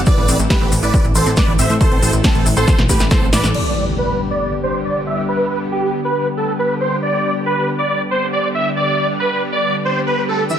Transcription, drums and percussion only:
0.06 kick loud
0.06 closed hi-hat medium
0.06 shaker soft
0.28 open hi-hat loud
0.28 shaker loud
0.39 closed hi-hat medium
0.39 shaker medium
0.50 kick loud
0.50 snare loud
0.50 closed hi-hat medium
0.50 shaker soft
0.72 open hi-hat medium
0.72 shaker medium
0.83 closed hi-hat medium
0.83 shaker medium
0.94 kick loud
0.94 closed hi-hat medium
0.94 shaker soft
1.05 closed hi-hat soft
1.15 open hi-hat loud
1.15 shaker medium
1.26 closed hi-hat medium
1.26 shaker soft
1.36 kick loud
1.36 snare loud
1.36 closed hi-hat medium
1.36 shaker soft
1.59 open hi-hat medium
1.59 shaker medium
1.70 closed hi-hat medium
1.70 shaker medium
1.81 kick loud
1.81 closed hi-hat medium
1.81 shaker soft
1.92 closed hi-hat soft
2.02 open hi-hat loud
2.02 shaker medium
2.13 closed hi-hat medium
2.13 shaker soft
2.24 kick loud
2.24 snare loud
2.24 closed hi-hat medium
2.24 shaker soft
2.35 closed hi-hat soft
2.46 open hi-hat medium
2.46 shaker medium
2.56 closed hi-hat medium
2.56 shaker soft
2.67 kick loud
2.67 snare medium
2.67 closed hi-hat medium
2.67 shaker soft
2.79 snare medium
2.79 closed hi-hat soft
2.89 kick medium
2.89 open hi-hat loud
2.89 shaker medium
2.99 snare medium
2.99 closed hi-hat medium
2.99 shaker soft
3.10 kick loud
3.10 snare medium
3.10 closed hi-hat medium
3.10 shaker soft
3.33 snare loud
3.33 open hi-hat medium
3.33 shaker medium
3.44 snare medium
3.44 closed hi-hat medium
3.44 shaker soft
3.54 crash medium
10.49 shaker soft

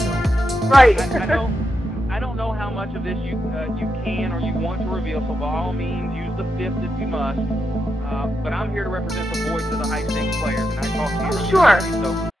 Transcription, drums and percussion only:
0.00 open hi-hat medium
0.00 mid tom medium
0.00 tambourine medium
0.12 tambourine soft
0.24 kick loud
0.24 tambourine medium
0.38 tambourine soft
0.49 open hi-hat loud
0.49 tambourine medium
0.62 tambourine soft
0.74 kick loud
0.74 snare loud
0.74 tambourine medium
0.86 tambourine soft
0.98 open hi-hat loud
0.98 tambourine medium
1.11 mid tom medium
1.11 tambourine soft
9.10 tambourine soft
9.23 tambourine soft
9.34 tambourine medium
9.47 tambourine soft
9.59 tambourine soft
9.72 tambourine soft
9.84 tambourine medium
9.96 tambourine soft
10.09 tambourine soft
10.21 tambourine soft
10.32 tambourine medium
10.46 tambourine soft
10.57 tambourine soft
10.70 tambourine soft
10.83 tambourine medium
10.95 tambourine soft
11.06 tambourine soft
11.20 tambourine soft
11.32 tambourine medium
11.44 tambourine soft
11.55 tambourine soft
11.69 tambourine soft
11.80 tambourine medium
11.92 tambourine soft
12.04 tambourine soft
12.17 tambourine soft

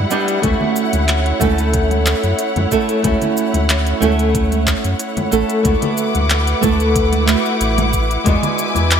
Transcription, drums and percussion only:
0.11 shaker medium
0.28 closed hi-hat soft
0.28 shaker soft
0.43 kick loud
0.43 closed hi-hat medium
0.43 high conga medium
0.43 shaker soft
0.61 low conga medium
0.76 shaker medium
0.93 closed hi-hat soft
0.93 high conga medium
0.93 shaker soft
1.08 clap medium
1.08 closed hi-hat medium
1.08 shaker soft
1.26 closed hi-hat soft
1.41 kick loud
1.41 high conga medium
1.41 shaker medium
1.58 closed hi-hat soft
1.58 shaker soft
1.74 kick loud
1.74 closed hi-hat medium
1.74 shaker soft
1.91 closed hi-hat soft
1.91 high conga medium
1.91 shaker soft
2.06 clap medium
2.06 shaker medium
2.24 closed hi-hat soft
2.24 shaker soft
2.39 closed hi-hat medium
2.39 shaker soft
2.56 closed hi-hat soft
2.56 high conga medium
2.56 low conga medium
2.72 kick medium
2.72 shaker medium
2.89 closed hi-hat soft
2.89 shaker soft
3.04 kick loud
3.04 closed hi-hat medium
3.04 high conga medium
3.04 shaker soft
3.22 closed hi-hat soft
3.22 low conga medium
3.22 shaker soft
3.37 shaker medium
3.54 closed hi-hat soft
3.54 high conga medium
3.54 shaker soft
3.70 clap medium
3.70 closed hi-hat medium
3.70 shaker soft
3.87 closed hi-hat soft
3.87 shaker soft
4.02 high conga medium
4.02 shaker medium
4.19 closed hi-hat soft
4.19 shaker soft
4.35 kick loud
4.35 closed hi-hat medium
4.35 shaker soft
4.52 closed hi-hat soft
4.52 high conga medium
4.52 shaker soft
4.67 kick medium
4.67 clap medium
4.67 shaker medium
4.84 closed hi-hat soft
4.84 shaker soft
5.00 closed hi-hat medium
5.00 shaker soft
5.17 closed hi-hat soft
5.17 high conga medium
5.17 low conga medium
5.17 shaker soft
5.32 shaker medium
5.50 closed hi-hat soft
5.50 shaker soft
5.65 kick loud
5.65 closed hi-hat medium
5.65 high conga medium
5.65 shaker soft
5.82 closed hi-hat soft
5.82 low conga medium
5.82 shaker soft
5.97 shaker medium
6.15 closed hi-hat soft
6.15 high conga medium
6.15 shaker soft
6.30 clap medium
6.30 closed hi-hat medium
6.30 shaker soft
6.47 closed hi-hat soft
6.47 shaker soft
6.63 kick loud
6.63 high conga loud
6.63 shaker medium
6.80 closed hi-hat soft
6.80 shaker soft
6.96 kick loud
6.96 closed hi-hat medium
6.96 shaker soft
7.12 closed hi-hat soft
7.12 high conga medium
7.12 shaker soft
7.28 clap medium
7.28 shaker medium
7.46 shaker soft
7.61 closed hi-hat medium
7.61 shaker soft
7.78 closed hi-hat soft
7.78 high conga medium
7.78 low conga medium
7.78 shaker soft
7.93 kick medium
7.93 shaker medium
8.11 closed hi-hat soft
8.11 shaker soft
8.26 kick loud
8.26 closed hi-hat medium
8.26 high conga loud
8.26 shaker soft
8.43 closed hi-hat soft
8.43 low conga medium
8.43 shaker soft
8.59 shaker medium
8.75 closed hi-hat soft
8.75 high conga medium
8.75 shaker soft
8.91 clap medium
8.91 closed hi-hat medium
8.91 shaker soft

